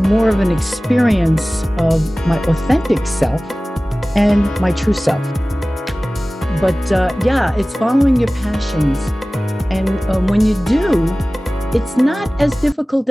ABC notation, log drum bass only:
X:1
M:4/4
L:1/16
Q:"Swing 16ths" 1/4=113
K:G#m
V:1 name="Log drum bass" clef=bass
G,,,2 G,,,4 G,,2 G,,, B,,,2 G,,, G,,,2 F,,,2 | F,,,2 F,,,4 G,,,4 z2 F,,,2 F,,,2 | C,,2 C,,4 C,2 z C,, C,, z F,,, z F,,, z | B,,,2 B,,,4 C,,4 z2 B,,,2 B,,,2 |
G,,,2 G,,,4 G,,2 G,,, B,,,2 G,,, G,,,2 F,,,2 | F,,,2 F,,,4 G,,,4 z2 F,,,2 F,,,2 |]